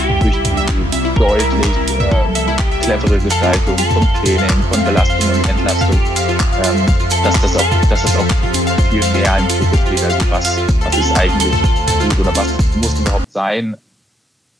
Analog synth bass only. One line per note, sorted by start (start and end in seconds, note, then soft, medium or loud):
0.00 1.14 C2 medium
1.16 3.04 C2 medium
3.07 4.95 F2 medium
4.97 6.85 F2 medium
6.88 8.76 F2 medium
8.78 10.66 F2 medium
10.69 12.57 D2 medium
12.59 13.24 D2 medium